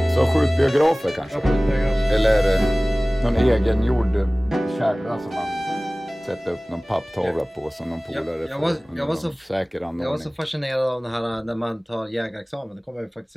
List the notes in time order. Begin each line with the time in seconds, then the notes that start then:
Already playing: E2 F#3 G3 B3 C#4 E4 G4 A4 E5
0.69 C#5
1.07 D5
1.27 E5
1.43 E1 F#3 A3 B3 D4 F#4
1.50 G3
2.59 G3 A3 B3 D4 F#4
3.36 B1 G3 A3 B3 D4 F#4
4.51 E3 G3 B3 D4 F#4
5.09 E3 G3 B3 D4 A4
5.31 G5
5.67 E3 F#3 B3 D4 E4
5.74 G3
6.08 E5
6.85 D5
7.24 E5
8.74 E3 A3 C#4 D4 F#4
9.51 E3 A3 C#4 D4 F4
9.60 F#4
9.91 E5
10.10 A5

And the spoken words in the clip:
Så skjutbiografer kanske? Ja, skjutbiograf. Eller eh, någon egengjord kärra som man sätter upp någon papptavla på som någon polare jag, jag var, jag var så, säker anordning. Jag var så fascinerad av det här när man tar jägarexamen, det kommer jag faktiskt